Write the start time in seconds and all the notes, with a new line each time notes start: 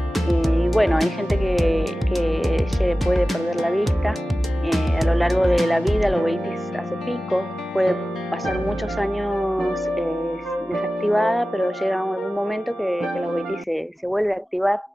Already playing: D3 F3 C4 D4 A4 C5 D5 F5 A5 D6
0.15 D2 A4, cross-stick, snare, closed hi-hat, high bongo, low bongo
0.30 kick
0.43 A#1 A#2 F3 C4 A#4 D5 A#5, kick, closed hi-hat
0.73 D4, closed hi-hat
0.87 A1, cross-stick, high bongo
1.01 F3, cross-stick, snare, closed hi-hat
1.30 F1 C4, kick, closed hi-hat, high bongo, low bongo
1.57 G1 G2 F3 A#3 G4 A#4 D5 G5, kick, closed hi-hat
1.87 A#3, closed hi-hat
2.01 A1, kick
2.15 F3, closed hi-hat, high bongo
2.44 A#1 D4, closed hi-hat, high bongo, low bongo
2.59 kick
2.73 G1 A#3, kick, closed hi-hat
3.01 D4, kick, snare, closed hi-hat
3.16 G1, cross-stick, high bongo
3.30 F3, cross-stick, snare, closed hi-hat
3.58 A#3, closed hi-hat, high bongo, low bongo
3.86 D2 D3 F3 C4 A4 C5 D5 A5, kick, closed hi-hat
4.16 D4, closed hi-hat
4.30 C2, kick
4.44 C4, closed hi-hat, high bongo
4.73 D2 A4, cross-stick, snare, closed hi-hat, high bongo, low bongo
4.87 kick
5.00 A#1 A#2 F3 C4 A#4 C5 D5 A#5, kick, closed hi-hat
5.30 D4, closed hi-hat
5.44 A1, cross-stick, high bongo
5.58 F3, cross-stick, snare, closed hi-hat
5.87 F1 C4, kick, closed hi-hat, high bongo, low bongo
6.14 G2 F3 A#3 G4 A#4 D5 F5 G5
6.44 A#3
6.73 F3
7.01 D4
7.30 A#3
7.59 D4
7.86 F3 A#3 G4 D5
8.16 A#3
8.43 F3 C4 D4 A4 C5 D5 F5 G5 A5 D6, impact
8.87 F5
9.30 D5
9.57 F3 C4 D4 A#4 C5 D5 A#5
10.44 C5
10.71 F3 A#3 D4 G4 A#4 D5 G5
11.16 C5
11.59 D5
11.73 F5
12.16 A#4
13.00 F3 C4 D4 A4 C5 D5 G5 A5
13.44 F5